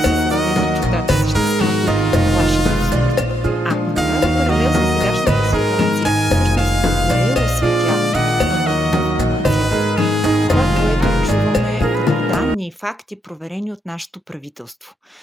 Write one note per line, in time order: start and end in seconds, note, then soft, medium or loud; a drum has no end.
0.00 0.21 D#3 medium
0.00 0.29 D#3 medium
0.00 0.21 D#4 medium
0.00 0.21 D#5 medium
0.00 0.31 F#5 loud
0.00 maracas medium
0.04 0.79 D#2 loud
0.04 0.29 A#3 medium
0.04 0.30 D#4 medium
0.04 0.29 F#4 medium
0.04 cowbell loud
0.04 high conga soft
0.04 claves medium
0.30 0.52 F#3 medium
0.30 0.55 A#3 soft
0.30 0.56 D#4 soft
0.30 0.55 F#4 medium
0.30 0.52 F#4 medium
0.30 0.52 A#4 medium
0.30 0.79 D#5 loud
0.30 high conga soft
0.30 maracas soft
0.56 1.07 D#3 medium
0.56 0.99 F#3 medium
0.56 1.08 A#3 medium
0.56 1.08 D#4 medium
0.56 1.00 F#4 medium
0.56 1.08 F#4 medium
0.56 1.00 A#4 medium
0.56 cowbell medium
0.56 high conga medium
0.56 maracas soft
0.82 0.95 A#1 loud
0.82 cowbell medium
0.82 high conga soft
0.82 maracas medium
1.08 1.34 G#1 loud
1.08 1.30 D#3 medium
1.08 1.31 D#4 medium
1.08 1.21 B4 loud
1.08 1.31 D#5 medium
1.08 muted nylon-string guitar stroke medium
1.08 cowbell loud
1.08 high conga soft
1.08 low conga medium
1.08 claves medium
1.08 maracas medium
1.35 1.85 G#2 loud
1.35 1.78 G#3 medium
1.35 1.61 B3 soft
1.35 1.61 D#4 soft
1.35 1.78 G#4 medium
1.35 1.62 A#4 loud
1.35 1.60 A#4 medium
1.35 1.78 A#4 medium
1.35 high conga soft
1.35 maracas soft
1.61 1.86 D#3 medium
1.61 1.86 G#3 medium
1.61 1.87 B3 medium
1.61 1.86 D#4 medium
1.61 1.89 F#4 loud
1.61 1.85 A#4 medium
1.61 cowbell medium
1.61 high conga medium
1.61 claves medium
1.61 maracas soft
1.87 2.12 G#1 medium
1.87 2.09 D#3 medium
1.87 2.13 B3 soft
1.87 2.12 D#4 soft
1.87 2.09 D#4 medium
1.87 3.44 F4 loud
1.87 2.12 A#4 soft
1.87 2.09 D#5 medium
1.87 cowbell medium
1.87 maracas medium
2.12 2.88 F1 loud
2.12 2.38 B2 medium
2.12 2.38 D#3 medium
2.12 2.56 D#3 medium
2.12 2.38 G#3 medium
2.12 2.56 D#4 medium
2.12 2.38 D#4 medium
2.12 2.37 F4 medium
2.12 2.57 D#5 medium
2.12 cowbell loud
2.12 high conga soft
2.12 maracas medium
2.38 2.65 G#3 soft
2.38 2.64 D#4 soft
2.38 2.64 F4 medium
2.38 cowbell medium
2.38 high conga soft
2.38 claves medium
2.38 maracas soft
2.65 3.17 B2 medium
2.65 3.17 D#3 medium
2.65 2.87 G#3 medium
2.65 3.17 G#3 medium
2.65 3.17 D#4 medium
2.65 3.17 F4 medium
2.65 2.87 G#4 medium
2.65 2.87 B4 medium
2.65 cowbell medium
2.65 high conga loud
2.65 maracas soft
2.91 3.04 B1 loud
2.91 3.35 D5 medium
2.91 cowbell medium
2.91 high conga soft
2.91 maracas medium
3.17 3.43 A#1 loud
3.17 muted nylon-string guitar stroke medium
3.17 cowbell loud
3.17 high conga soft
3.17 claves medium
3.17 maracas medium
3.44 3.94 A#2 medium
3.44 3.87 F3 medium
3.44 3.69 G#3 soft
3.44 3.69 D4 soft
3.44 3.69 F4 medium
3.44 3.87 F4 medium
3.44 3.87 G#4 medium
3.44 high conga soft
3.44 maracas soft
3.69 3.95 F3 medium
3.69 3.95 G#3 medium
3.69 3.95 D4 medium
3.69 3.95 F4 medium
3.69 cowbell medium
3.69 high conga soft
3.69 maracas soft
3.96 4.21 D2 medium
3.96 4.39 D#3 medium
3.96 4.22 G#3 soft
3.96 4.22 D4 soft
3.96 4.39 D#4 medium
3.96 4.21 F4 soft
3.96 4.39 D#5 medium
3.96 4.51 F5 loud
3.96 high conga soft
3.96 maracas medium
4.22 4.97 D#2 loud
4.22 4.47 D#3 medium
4.22 4.47 A#3 medium
4.22 4.48 D#4 medium
4.22 4.47 F#4 medium
4.22 cowbell loud
4.22 high conga soft
4.22 claves medium
4.22 maracas medium
4.48 4.70 F#3 medium
4.48 4.74 A#3 soft
4.48 4.74 D#4 soft
4.48 4.73 F#4 soft
4.48 4.70 F#4 medium
4.48 4.70 A#4 medium
4.48 5.29 D#5 loud
4.48 high conga soft
4.48 maracas soft
4.74 5.25 D#3 medium
4.74 5.17 F#3 medium
4.74 5.26 A#3 medium
4.74 5.26 D#4 medium
4.74 5.17 F#4 medium
4.74 5.26 F#4 medium
4.74 5.18 A#4 medium
4.74 cowbell medium
4.74 high conga loud
4.74 maracas soft
5.00 5.13 A#1 medium
5.00 cowbell medium
5.00 high conga soft
5.00 maracas medium
5.26 5.51 G#1 loud
5.26 5.48 D#3 medium
5.26 5.48 D#4 medium
5.26 5.53 B4 loud
5.26 5.49 D#5 medium
5.26 muted nylon-string guitar stroke medium
5.26 cowbell loud
5.26 high conga soft
5.26 low conga medium
5.26 claves medium
5.26 maracas medium
5.52 6.02 G#2 medium
5.52 5.95 G#3 medium
5.52 5.78 B3 soft
5.52 5.78 D#4 soft
5.52 5.95 G#4 medium
5.52 5.77 A#4 soft
5.52 5.96 A#4 medium
5.52 6.02 A#4 loud
5.52 high conga soft
5.52 maracas soft
5.78 6.03 D#3 medium
5.78 6.04 G#3 medium
5.78 6.04 B3 medium
5.78 6.04 D#4 medium
5.78 6.03 A#4 medium
5.78 cowbell medium
5.78 high conga medium
5.78 claves medium
5.78 maracas soft
6.04 6.30 G#1 medium
6.04 6.26 D#3 medium
6.04 6.30 B3 soft
6.04 6.26 D#4 medium
6.04 6.30 D#4 soft
6.04 6.30 A#4 medium
6.04 6.26 D#5 medium
6.04 6.54 G#5 loud
6.04 cowbell medium
6.04 maracas medium
6.30 7.06 F1 loud
6.30 6.55 B2 medium
6.30 6.56 D#3 medium
6.30 6.74 D#3 medium
6.30 6.56 G#3 medium
6.30 6.74 D#4 medium
6.30 6.56 D#4 medium
6.30 6.55 F4 medium
6.30 6.74 D#5 medium
6.30 cowbell loud
6.30 high conga soft
6.30 maracas medium
6.56 6.82 G#3 soft
6.56 6.82 D#4 soft
6.56 6.82 F4 soft
6.56 7.32 F5 loud
6.56 cowbell medium
6.56 high conga soft
6.56 claves medium
6.56 maracas soft
6.82 7.34 B2 medium
6.82 7.34 D#3 medium
6.82 7.35 G#3 medium
6.82 7.05 G#3 medium
6.82 7.35 D#4 medium
6.82 7.35 F4 medium
6.82 7.05 G#4 medium
6.82 7.05 B4 medium
6.82 cowbell medium
6.82 high conga loud
6.82 maracas soft
7.09 7.22 B1 loud
7.09 7.53 D5 medium
7.09 cowbell medium
7.09 high conga soft
7.09 maracas medium
7.35 7.60 A#1 loud
7.35 7.64 D#5 loud
7.35 muted nylon-string guitar stroke medium
7.35 cowbell loud
7.35 high conga soft
7.35 claves medium
7.35 maracas medium
7.61 8.11 A#2 medium
7.61 8.04 F3 medium
7.61 7.87 G#3 soft
7.61 7.87 D4 soft
7.61 7.86 F4 soft
7.61 8.05 F4 medium
7.61 8.05 G#4 medium
7.61 8.16 D5 loud
7.61 high conga soft
7.61 maracas soft
7.88 8.13 F3 medium
7.88 8.13 G#3 medium
7.88 8.13 D4 medium
7.88 8.12 F4 medium
7.88 cowbell medium
7.88 high conga soft
7.88 maracas soft
8.14 8.39 A#1 loud
8.14 8.57 D#3 medium
8.14 8.40 G#3 soft
8.14 8.39 D4 soft
8.14 8.57 D#4 medium
8.14 8.39 F4 soft
8.14 8.57 D#5 medium
8.14 8.68 F#5 loud
8.14 high conga soft
8.14 maracas medium
8.40 9.15 D#2 loud
8.40 8.65 D#3 medium
8.40 8.65 A#3 medium
8.40 8.66 D#4 medium
8.40 8.65 F#4 medium
8.40 cowbell loud
8.40 high conga soft
8.40 claves medium
8.40 maracas medium
8.66 8.88 F#3 medium
8.66 8.92 A#3 soft
8.66 8.92 D#4 soft
8.66 8.91 F#4 soft
8.66 8.88 F#4 medium
8.66 8.88 A#4 medium
8.66 9.18 D#5 loud
8.66 high conga soft
8.66 maracas soft
8.92 9.44 D#3 medium
8.92 9.35 F#3 medium
8.92 9.44 A#3 medium
8.92 9.44 D#4 medium
8.92 9.36 F#4 medium
8.92 9.44 F#4 medium
8.92 9.36 A#4 medium
8.92 cowbell medium
8.92 high conga medium
8.92 maracas soft
9.19 9.31 A#1 loud
9.19 cowbell medium
9.19 high conga soft
9.19 maracas medium
9.45 9.70 G#1 loud
9.45 9.66 D#3 medium
9.45 9.66 D#4 medium
9.45 9.99 B4 loud
9.45 9.66 D#5 medium
9.45 muted nylon-string guitar stroke medium
9.45 cowbell loud
9.45 high conga soft
9.45 low conga medium
9.45 claves medium
9.45 maracas medium
9.71 10.21 G#2 medium
9.71 10.14 G#3 medium
9.71 9.97 B3 soft
9.71 9.97 D#4 soft
9.71 10.14 G#4 medium
9.71 10.14 A#4 medium
9.71 9.96 A#4 medium
9.71 high conga soft
9.71 maracas soft
9.97 10.23 D#3 medium
9.97 10.23 G#3 medium
9.97 10.23 B3 medium
9.97 10.23 D#4 medium
9.97 10.48 G#4 loud
9.97 10.23 A#4 medium
9.97 cowbell medium
9.97 high conga medium
9.97 claves medium
9.97 maracas soft
10.23 10.48 G#1 medium
10.23 10.45 D#3 medium
10.23 10.50 B3 soft
10.23 10.45 D#4 medium
10.23 10.50 D#4 soft
10.23 10.49 A#4 soft
10.23 10.45 D#5 medium
10.23 cowbell medium
10.23 maracas medium
10.49 11.24 F1 loud
10.49 10.75 B2 medium
10.49 10.93 D#3 medium
10.49 10.76 D#3 medium
10.49 10.76 G#3 medium
10.49 10.93 D#4 medium
10.49 10.76 D#4 medium
10.49 11.03 F4 loud
10.49 10.75 F4 medium
10.49 10.93 D#5 medium
10.49 cowbell loud
10.49 high conga soft
10.49 maracas medium
10.76 11.02 G#3 soft
10.76 11.02 D#4 soft
10.76 11.01 F4 medium
10.76 cowbell medium
10.76 high conga soft
10.76 claves medium
10.76 maracas soft
11.02 11.53 B2 medium
11.02 11.54 D#3 medium
11.02 11.24 G#3 medium
11.02 11.54 G#3 medium
11.02 11.54 D#4 medium
11.02 11.54 F4 medium
11.02 11.24 G#4 medium
11.02 11.28 A#4 loud
11.02 11.24 B4 medium
11.02 cowbell medium
11.02 high conga loud
11.02 maracas soft
11.28 11.41 G#1 loud
11.28 12.03 G#4 medium
11.28 11.72 D5 medium
11.28 cowbell medium
11.28 high conga soft
11.28 maracas medium
11.54 11.79 A#1 loud
11.54 muted nylon-string guitar stroke medium
11.54 cowbell loud
11.54 high conga soft
11.54 claves medium
11.54 maracas medium
11.80 12.31 A#2 medium
11.80 12.24 F3 medium
11.80 12.06 G#3 soft
11.80 12.06 D4 soft
11.80 12.06 F4 medium
11.80 12.24 F4 medium
11.80 12.24 G#4 medium
11.80 11.96 A#4 loud
11.80 high bongo medium
11.80 high conga soft
11.80 maracas soft
11.95 12.09 B4 medium
12.07 12.32 F3 medium
12.07 12.32 G#3 medium
12.07 12.32 D4 medium
12.07 12.31 F4 medium
12.07 12.54 A#4 loud
12.07 cowbell medium
12.07 low bongo medium
12.07 high conga soft
12.07 maracas soft
12.32 12.54 D2 medium
12.32 12.54 D#3 medium
12.32 12.54 G#3 soft
12.32 12.54 D4 soft
12.32 12.54 D#4 medium
12.32 12.54 F4 soft
12.32 12.54 D#5 medium
12.32 low bongo medium
12.32 high conga soft
12.32 maracas medium